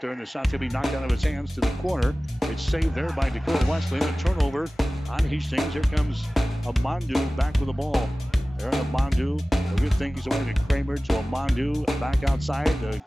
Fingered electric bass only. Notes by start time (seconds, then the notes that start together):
0.45 F1
0.70 A1
0.84 C2
1.09 E1
1.23 F1
1.63 G1
1.89 C#2
2.03 D2
2.29 A#1
2.42 C2
2.68 D2
2.82 D#2
3.22 C2
3.48 E2
3.61 F2
4.01 E2
4.40 A1
4.80 C#2
5.19 D2
5.59 F1
5.97 A1
6.37 A1
6.76 A#1
7.15 D2
7.55 G1
7.94 B1
8.34 C2
8.73 D2
9.12 E2
9.52 F2
9.77 G2
9.91 F1
10.31 A1
10.70 C2
11.10 F1
11.49 A#1
11.88 C2
12.27 D2
12.68 B1